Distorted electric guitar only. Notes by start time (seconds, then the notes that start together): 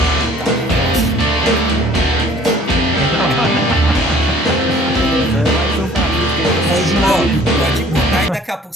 Already playing: D2 A2 D3
0.21 muted distorted electric guitar stroke
0.69 F2 C3 F3
0.95 D2 A2
1.18 D3 A3 D4
1.42 D2 A2 D3
1.69 D2 A2
1.94 D2 A2 D3
2.19 muted distorted electric guitar stroke
2.68 F2 C3 F3
2.93 C3 G3 C4
3.44 G2 D3 G3
3.69 D3 A3 D4
3.94 D2 A2 D3
4.45 F2 C3 F3
4.95 C3 G3 C4
5.21 D2 A2
5.46 D2 A2 D3
5.71 muted distorted electric guitar stroke
5.96 D2 A2 D3
6.46 F2 C3 F3
6.96 C3 G3 C4
7.23 D2 A2
7.46 D2 A2 D3
7.72 muted distorted electric guitar stroke
7.96 D2 A2 D3